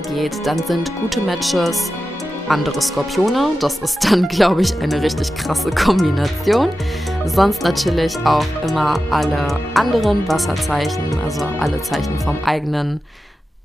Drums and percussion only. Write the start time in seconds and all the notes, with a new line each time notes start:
0.04 closed hi-hat
0.58 closed hi-hat
1.12 closed hi-hat
1.66 closed hi-hat
2.20 closed hi-hat
2.74 closed hi-hat
3.28 closed hi-hat
4.64 kick, closed hi-hat
4.91 closed hi-hat
5.18 kick, closed hi-hat
5.45 closed hi-hat
5.72 kick, closed hi-hat
5.99 closed hi-hat
6.26 kick, clap, closed hi-hat
6.53 closed hi-hat
6.80 kick, closed hi-hat
7.07 closed hi-hat
7.34 kick, closed hi-hat
7.61 closed hi-hat
7.87 kick, closed hi-hat
8.14 closed hi-hat
8.42 kick, clap, closed hi-hat
8.68 closed hi-hat
8.95 kick, closed hi-hat
9.23 closed hi-hat
9.49 kick, closed hi-hat
9.76 closed hi-hat
10.03 kick, closed hi-hat
10.30 closed hi-hat
10.58 kick, clap, closed hi-hat
10.85 closed hi-hat
11.12 kick, closed hi-hat
11.39 closed hi-hat
11.66 kick, closed hi-hat
11.94 closed hi-hat
12.20 kick, closed hi-hat